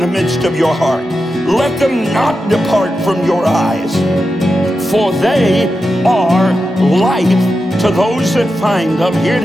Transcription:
0.00 0.16 E3 soft
0.00 0.17 B3 soft
0.00 0.16 E4 medium
0.00 0.16 G#4 medium
0.16 0.40 E2 medium
0.16 0.40 B2 medium
0.16 0.40 E3 medium
0.16 0.40 B3 medium
0.16 0.40 E4 medium
0.16 0.38 F#4 medium
0.40 0.63 E3 soft
0.40 0.64 B3 soft
0.40 0.64 E4 soft
0.40 0.63 F#4 medium
0.63 0.87 E2 medium
0.63 0.87 B2 medium
0.63 0.88 E3 medium
0.63 0.87 B3 medium
0.63 0.86 E4 medium
0.63 0.85 F#4 medium
0.86 1.09 E3 soft
0.86 1.10 B3 soft
0.86 1.10 E4 soft
0.86 1.10 F#4 medium
1.10 1.34 E3 medium
1.10 1.34 B3 medium
1.10 1.33 E4 medium
1.10 1.32 F#4 medium
1.33 1.56 E3 soft
1.33 1.57 B3 soft
1.33 1.57 E4 medium
1.33 1.57 F#4 medium
1.57 1.81 E2 medium
1.57 1.81 B2 medium
1.57 1.81 E3 medium
1.57 1.81 B3 medium
1.57 1.80 E4 medium
1.57 1.79 F#4 medium
1.80 2.03 E3 soft
1.80 2.05 B3 soft
1.80 2.05 E4 medium
1.80 2.05 F#4 medium
2.04 2.28 A2 medium
2.04 2.28 E3 medium
2.04 2.28 A3 medium
2.04 2.28 C#4 medium
2.04 2.26 E4 medium
2.27 2.51 A3 soft
2.27 2.51 C#4 soft
2.27 2.52 E4 medium
2.51 2.75 A2 medium
2.51 2.75 E3 medium
2.51 2.76 A3 medium
2.51 2.75 C#4 medium
2.51 2.74 E4 medium
2.75 2.98 A3 soft
2.75 2.99 C#4 medium
2.75 2.99 E4 medium
2.98 3.22 E3 medium
2.98 3.23 A3 medium
2.98 3.22 C#4 medium
2.98 3.21 E4 medium
3.22 3.45 A3 soft
3.22 3.45 C#4 medium
3.22 3.46 E4 medium
3.45 3.70 A2 medium
3.45 3.70 E3 medium
3.45 3.70 A3 medium
3.45 3.68 C#4 medium
3.45 3.67 E4 loud
3.68 3.93 A3 soft
3.68 3.93 C#4 soft
3.68 3.93 E4 medium
3.92 4.17 F#2 medium
3.92 4.17 C#3 medium
3.92 4.17 E3 medium
3.92 4.16 A#3 medium
3.92 4.16 C#4 medium
3.92 4.15 F#4 medium
4.16 4.40 E3 soft
4.16 4.40 A#3 medium
4.16 4.40 C#4 medium
4.16 4.40 F#4 medium
4.40 4.64 F#2 medium
4.40 4.65 C#3 medium
4.40 4.65 E3 medium
4.40 4.64 A#3 medium
4.40 4.63 C#4 medium
4.40 4.62 F#4 medium
4.63 4.86 E3 soft
4.63 4.87 A#3 soft
4.63 4.88 C#4 medium
4.63 4.88 F#4 medium
4.87 5.12 E3 medium
4.87 5.12 A#3 medium
4.87 5.11 C#4 medium
4.87 5.10 F#4 medium
5.11 5.35 E3 medium
5.11 5.35 A#3 soft
5.11 5.35 C#4 medium
5.11 5.35 F#4 medium
5.35 5.59 F#2 medium
5.35 5.59 C#3 medium
5.35 5.59 E3 medium
5.35 5.59 A#3 medium
5.35 5.58 C#4 medium
5.35 5.57 F#4 medium
5.59 5.82 E3 soft
5.59 5.82 A#3 soft
5.59 5.83 C#4 soft
5.59 5.83 F#4 medium
5.82 6.06 B2 medium
5.82 6.06 F#3 medium
5.82 6.06 B3 medium
5.82 6.07 D#4 medium
5.82 6.06 F#4 medium
6.07 6.29 B3 soft
6.07 6.29 D#4 soft
6.07 6.30 F#4 medium
6.29 6.53 B2 medium
6.29 6.53 F#3 medium
6.29 6.54 B3 medium
6.29 6.53 D#4 medium
6.29 6.51 F#4 medium
6.53 6.76 B3 soft
6.53 6.77 D#4 medium
6.53 6.77 F#4 medium
6.76 7.00 F#3 medium
6.76 7.01 B3 medium
6.76 7.01 D#4 medium
6.76 6.99 F#4 medium
7.01 7.24 B3 soft
7.01 7.25 D#4 medium
7.01 7.24 F#4 medium
7.24 7.48 B2 medium
7.24 7.48 F#3 medium
7.24 7.49 B3 medium
7.24 7.47 D#4 medium
7.24 7.46 F#4 medium
7.47 7.71 B3 soft
7.47 7.71 D#4 soft
7.47 7.71 F#4 soft
7.71 7.95 A2 medium
7.71 7.95 E3 medium
7.71 7.95 A3 medium
7.71 7.94 C#4 medium
7.71 7.93 A4 medium
7.94 8.17 A3 soft
7.94 8.18 C#4 soft
7.94 8.18 A4 medium
8.18 8.42 A2 medium
8.18 8.42 E3 medium
8.18 8.42 A3 medium
8.18 8.41 C#4 medium
8.18 8.40 A4 medium
8.41 8.65 A3 soft
8.41 8.66 C#4 soft
8.41 8.65 A4 medium
8.66 8.90 E3 medium
8.66 8.90 A3 medium
8.66 8.89 C#4 medium
8.66 8.87 A4 medium
8.89 9.13 A3 soft
8.89 9.13 C#4 medium
8.89 9.13 A4 medium
9.12 9.37 A2 medium
9.12 9.37 E3 medium
9.12 9.37 A3 medium
9.12 9.36 C#4 medium
9.12 9.34 A4 medium
9.36 9.43 A3 soft
9.36 9.43 C#4 medium
9.36 9.43 A4 medium

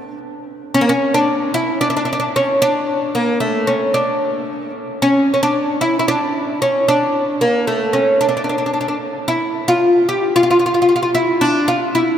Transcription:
0.00 0.18 D4 medium
0.74 0.82 C#4 medium
0.81 0.89 A#3 medium
0.89 1.14 C#4 medium
1.14 1.54 D4 medium
1.54 1.81 E4 medium
1.81 1.89 D4 medium
1.90 1.95 D4 medium
1.97 2.04 D4 medium
2.05 2.11 D4 medium
2.13 2.18 D4 medium
2.20 2.27 D4 medium
2.36 2.61 C#4 medium
2.62 3.17 D4 loud
3.15 3.40 A#3 medium
3.40 3.69 A3 medium
3.67 3.94 C#4 medium
3.94 4.71 D4 medium
5.02 5.32 C#4 loud
5.34 5.41 C#4 medium
5.43 5.81 D4 medium
5.81 5.98 E4 medium
5.99 6.07 E4 medium
6.08 6.61 D4 loud
6.62 6.88 C#4 medium
6.88 7.43 D4 medium
7.41 7.67 A#3 medium
7.67 7.95 A3 medium
7.93 8.20 C#4 medium
8.21 8.27 D4 medium
8.29 8.36 D4 medium
8.37 8.43 D4 medium
8.44 8.48 D4 soft
8.49 8.57 D4 medium
8.58 8.65 D4 soft
8.66 8.72 D4 soft
8.74 8.79 D4 soft
8.81 8.87 D4 soft
8.88 8.96 D4 soft
9.28 9.68 E4 medium
9.68 10.08 F4 medium
10.09 10.35 G4 medium
10.36 10.42 F4 medium
10.43 10.49 F4 medium
10.51 10.58 F4 medium
10.59 10.65 F4 medium
10.66 10.73 F4 medium
10.74 10.81 F4 medium
10.82 10.87 F4 medium
10.89 10.94 F4 medium
10.96 11.01 F4 medium
11.03 11.10 F4 medium
11.15 11.42 E4 medium
11.41 11.68 D4 medium
11.68 11.92 F4 medium
11.95 12.17 E4 medium

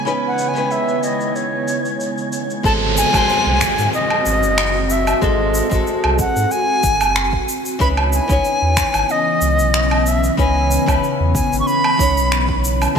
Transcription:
0.00 2.60 C#3 medium
0.00 2.60 G#3 medium
0.00 2.60 B3 medium
0.00 2.60 C#5 medium
0.00 2.65 G#5 medium
0.00 2.65 G#6 medium
0.05 0.51 E3 medium
0.05 0.51 C#4 medium
0.05 0.52 D#4 medium
0.05 0.52 B4 loud
0.05 0.12 G#5 loud
0.05 shaker soft
0.27 0.50 F#5 medium
0.38 shaker medium
0.48 0.73 G#5 medium
0.53 2.61 D#3 medium
0.53 2.59 E3 medium
0.53 2.60 C#4 medium
0.53 shaker soft
0.58 2.62 B4 medium
0.71 1.05 E5 medium
0.71 shaker soft
0.88 shaker soft
1.03 1.37 D#5 medium
1.03 shaker medium
1.21 shaker soft
1.36 2.32 C#5 medium
1.36 shaker soft
1.68 shaker medium
1.85 shaker soft
2.00 shaker soft
2.18 shaker soft
2.33 shaker medium
2.50 shaker soft
2.63 3.04 G#1 medium
2.63 3.09 G#3 loud
2.63 7.44 C4 medium
2.63 3.09 C4 medium
2.63 7.44 F#4 medium
2.63 3.10 F#4 medium
2.63 3.10 A4 loud
2.63 2.73 A5 loud
2.63 kick loud
2.63 downlifter medium
2.63 shaker soft
2.97 3.90 G#5 loud
2.97 shaker medium
3.12 3.24 G#1 loud
3.12 5.18 G#3 medium
3.12 5.19 C4 medium
3.12 5.19 F#4 medium
3.12 kick loud
3.12 low woodblock medium
3.12 shaker soft
3.17 5.20 C5 loud
3.29 shaker soft
3.46 3.66 C2 loud
3.61 finger snap medium
3.61 kick medium
3.61 shaker medium
3.78 3.88 G#2 medium
3.78 shaker soft
3.94 4.93 D#5 loud
3.94 shaker soft
4.10 low woodblock medium
4.26 4.44 G#1 medium
4.26 shaker medium
4.43 5.14 F#1 loud
4.43 shaker soft
4.58 finger snap medium
4.58 shaker soft
4.90 5.24 E5 medium
4.90 shaker medium
5.07 low woodblock medium
5.07 shaker soft
5.21 5.62 G#1 medium
5.21 5.67 G#3 loud
5.21 5.67 C4 loud
5.21 5.68 F#4 medium
5.21 5.68 A4 loud
5.21 5.87 D#5 medium
5.21 kick loud
5.21 shaker soft
5.54 shaker medium
5.69 5.82 G#1 loud
5.69 7.45 G#3 medium
5.69 7.46 C4 medium
5.69 7.47 F#4 medium
5.69 kick loud
5.69 shaker soft
5.74 7.47 A4 loud
5.87 shaker soft
6.04 6.24 C2 medium
6.04 low woodblock medium
6.19 6.53 F#5 medium
6.19 kick loud
6.19 shaker medium
6.36 6.46 G#2 medium
6.36 shaker soft
6.51 7.48 G#5 loud
6.51 shaker soft
6.83 7.02 G#1 loud
6.83 kick loud
6.83 shaker medium
7.01 7.40 F#1 loud
7.01 low woodblock medium
7.01 shaker soft
7.16 finger snap medium
7.16 shaker soft
7.33 kick medium
7.48 12.92 C#3 medium
7.48 12.93 E3 medium
7.48 12.92 B3 medium
7.48 12.93 C#4 medium
7.48 shaker medium
7.65 shaker soft
7.79 8.20 C#2 medium
7.79 8.25 E3 loud
7.79 8.25 C#4 medium
7.79 8.26 D#4 medium
7.79 8.26 B4 loud
7.79 7.88 B5 loud
7.79 kick loud
7.79 shaker soft
7.97 low woodblock medium
8.13 9.13 G#5 loud
8.13 shaker medium
8.28 8.39 C#2 loud
8.28 10.34 E3 loud
8.28 10.34 C#4 medium
8.28 10.35 D#4 medium
8.28 kick loud
8.28 shaker medium
8.32 10.36 C#5 loud
8.45 shaker soft
8.62 8.82 E2 loud
8.77 finger snap medium
8.77 kick loud
8.77 shaker medium
8.94 9.04 G#1 medium
8.94 low woodblock medium
8.94 shaker soft
9.09 10.10 D#5 loud
9.09 shaker soft
9.41 9.60 C#2 loud
9.41 shaker medium
9.59 10.30 B1 medium
9.59 shaker soft
9.74 finger snap medium
9.74 shaker soft
9.91 low woodblock medium
10.06 10.38 E5 medium
10.06 shaker medium
10.24 shaker soft
10.37 10.78 C#2 medium
10.37 10.83 E3 loud
10.37 10.83 C#4 loud
10.37 10.84 D#4 medium
10.37 10.84 B4 loud
10.37 10.99 G#5 loud
10.37 kick loud
10.37 shaker soft
10.71 shaker medium
10.86 10.98 C#2 loud
10.86 11.96 E3 medium
10.86 11.96 C#4 medium
10.86 11.97 D#4 medium
10.86 kick loud
10.86 low woodblock medium
10.86 shaker soft
10.91 11.98 B4 loud
11.04 shaker soft
11.20 11.40 E2 loud
11.34 11.58 G#5 loud
11.34 kick loud
11.34 shaker medium
11.53 11.62 G#1 medium
11.53 shaker soft
11.60 11.68 C#6 medium
11.67 12.64 B5 loud
11.67 shaker soft
11.84 low woodblock medium
11.98 12.18 C#2 loud
11.98 12.92 E3 loud
11.98 12.92 C#4 medium
11.98 12.93 D#4 medium
11.98 kick loud
11.98 shaker medium
12.02 12.94 C#5 loud
12.16 12.88 B1 loud
12.16 shaker soft
12.32 finger snap medium
12.32 shaker soft
12.49 kick medium
12.65 shaker medium
12.82 low woodblock medium
12.82 shaker soft
12.95 12.98 G#3 loud

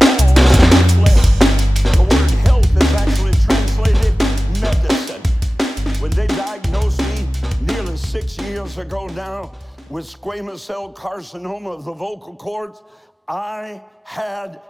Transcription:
0.01 snare loud
0.01 closed hi-hat medium
0.18 0.55 C2 loud
0.18 closed hi-hat medium
0.18 closed hi-hat loud
0.18 shaker medium
0.28 shaker soft
0.36 snare medium
0.36 closed hi-hat medium
0.41 snare medium
0.41 closed hi-hat medium
0.45 snare medium
0.45 closed hi-hat medium
0.49 snare medium
0.49 closed hi-hat medium
0.54 1.05 F2 loud
0.54 kick loud
0.54 snare medium
0.54 closed hi-hat loud
0.54 closed hi-hat medium
0.54 shaker medium
0.58 snare medium
0.58 closed hi-hat medium
0.62 snare loud
0.62 snare medium
0.62 closed hi-hat medium
0.71 snare loud
0.71 closed hi-hat medium
0.80 snare soft
0.89 closed hi-hat medium
0.89 open hi-hat medium
0.89 shaker medium
1.06 2.12 G1 loud
1.06 kick loud
1.06 closed hi-hat medium
1.06 crash medium
1.16 snare soft
1.24 kick medium
1.24 closed hi-hat medium
1.41 snare loud
1.41 closed hi-hat medium
1.59 closed hi-hat loud
1.59 closed hi-hat medium
1.76 closed hi-hat medium
1.85 snare soft
1.93 kick loud
1.93 closed hi-hat medium
2.10 2.30 D2 medium
2.10 snare loud
2.10 closed hi-hat medium
2.29 2.71 G1 loud
2.29 closed hi-hat medium
2.29 closed hi-hat loud
2.46 kick loud
2.46 closed hi-hat medium
2.63 kick medium
2.63 closed hi-hat medium
2.72 2.97 D2 medium
2.81 snare loud
2.81 closed hi-hat medium
2.98 3.84 G1 loud
2.98 closed hi-hat medium
3.07 snare soft
3.16 closed hi-hat medium
3.33 kick loud
3.33 closed hi-hat medium
3.50 snare loud
3.50 closed hi-hat medium
3.68 closed hi-hat medium
3.85 4.71 G1 loud
3.85 kick loud
3.85 closed hi-hat medium
3.94 snare soft
4.03 kick medium
4.03 closed hi-hat medium
4.20 snare loud
4.20 closed hi-hat medium
4.37 closed hi-hat medium
4.55 closed hi-hat medium
4.64 snare medium
4.73 kick loud
4.73 closed hi-hat medium
4.89 snare loud
4.89 closed hi-hat medium
5.07 closed hi-hat medium
5.25 kick loud
5.25 closed hi-hat medium
5.42 kick medium
5.42 closed hi-hat medium
5.59 snare loud
5.59 closed hi-hat medium
5.77 6.14 G1 loud
5.77 closed hi-hat medium
5.86 snare soft
5.94 closed hi-hat medium
6.12 6.28 A#1 medium
6.12 kick loud
6.12 closed hi-hat medium
6.29 snare loud
6.29 closed hi-hat medium
6.47 closed hi-hat medium
6.64 7.71 C2 loud
6.64 kick loud
6.64 closed hi-hat medium
6.73 snare soft
6.81 kick medium
6.81 closed hi-hat medium
6.99 snare loud
6.99 closed hi-hat medium
7.17 closed hi-hat medium
7.34 closed hi-hat medium
7.43 snare soft
7.51 kick loud
7.51 closed hi-hat medium
7.69 7.88 G1 medium
7.69 snare loud
7.69 closed hi-hat medium
7.86 8.29 C2 medium
7.86 closed hi-hat medium
8.04 kick loud
8.04 closed hi-hat medium
8.21 kick medium
8.21 closed hi-hat medium
8.30 8.55 G1 medium
8.39 snare loud
8.39 closed hi-hat medium
8.56 9.42 C2 loud
8.56 closed hi-hat medium
8.65 snare soft
8.73 closed hi-hat medium
8.91 kick loud
8.91 closed hi-hat medium
9.08 snare loud
9.08 closed hi-hat medium
9.26 closed hi-hat medium
9.43 10.29 C2 loud
9.43 kick loud
9.43 closed hi-hat medium
9.52 snare soft
9.61 kick medium
9.61 closed hi-hat medium
9.78 snare loud
9.78 closed hi-hat medium
9.95 closed hi-hat medium
10.13 closed hi-hat medium
10.22 snare medium
10.30 kick medium
10.30 closed hi-hat medium
10.48 snare loud
10.48 closed hi-hat medium
10.65 snare medium
10.65 closed hi-hat medium
10.70 snare medium
10.70 closed hi-hat medium
10.74 snare medium
10.74 closed hi-hat medium
10.79 snare medium
10.79 closed hi-hat medium
10.83 kick loud
10.83 closed hi-hat medium
11.01 kick medium
11.01 closed hi-hat medium
11.17 snare loud
11.17 closed hi-hat medium
11.35 11.72 C2 loud
11.35 closed hi-hat medium
11.52 snare medium
11.52 closed hi-hat medium
11.62 snare medium
11.62 closed hi-hat medium
11.66 snare medium
11.66 closed hi-hat medium
11.70 12.21 F2 medium
11.70 kick medium
11.70 snare medium
11.70 closed hi-hat medium
11.88 snare loud
11.88 closed hi-hat medium
11.96 snare medium
11.96 closed hi-hat medium
12.05 closed hi-hat medium
12.14 closed hi-hat medium

